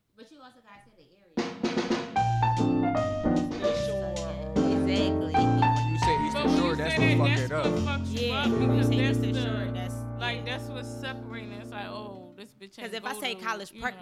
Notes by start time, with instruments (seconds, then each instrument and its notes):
1.37 snare
1.63 snare
1.76 snare
1.90 snare
2.16 upright bass A#1, upright piano G5, kick, open hi-hat
2.42 upright piano A5
2.56 upright bass A1, upright piano D3 F3 A3 C4, closed hi-hat
2.83 upright piano F5
2.95 upright bass G1, upright piano D#5, kick, open hi-hat
3.24 upright piano D#3 F3 B3 D4, kick
3.36 closed hi-hat
3.50 snare
3.62 upright piano D5, snare, open hi-hat
3.76 upright bass C2, kick, open hi-hat
4.16 closed hi-hat
4.56 upright bass F2, upright piano D#3 G3 A3 C4, kick, open hi-hat
4.95 upright piano D#3 G3 A3 D#4, closed hi-hat
5.22 upright bass F2
5.34 upright bass A#1, upright piano D3 F3 A3 C4 G5, kick, open hi-hat
5.62 upright piano A5
5.76 closed hi-hat
6.02 upright bass B1, upright piano A#5, kick, ride
6.17 upright bass D2
6.43 upright piano D3 F3 A3 C4
6.56 closed hi-hat
6.96 upright bass A#1, upright piano D3 F3 A3 C4, kick, open hi-hat
7.36 upright bass B1, closed hi-hat
7.63 upright piano D3 F3 A3 D4, open hi-hat
7.76 upright bass F1, kick, open hi-hat
8.16 closed hi-hat
8.43 upright piano A#2, open hi-hat
8.52 upright piano A3
8.56 upright bass A#1, upright piano C4
8.69 upright piano D4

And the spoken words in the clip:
But you also gotta say the area. I went to University of Maryland. it Eastern is Shore or whatever. Exactly. No, when you say Eastern when Shore, you that's say what that, fuck that's it up. what fucks you Yeah, up when you because that's Eastern the Shore, that's- like yeah. that's what's separating. It's like, oh, this bitch. Because ain't if I say to, College you Park, know.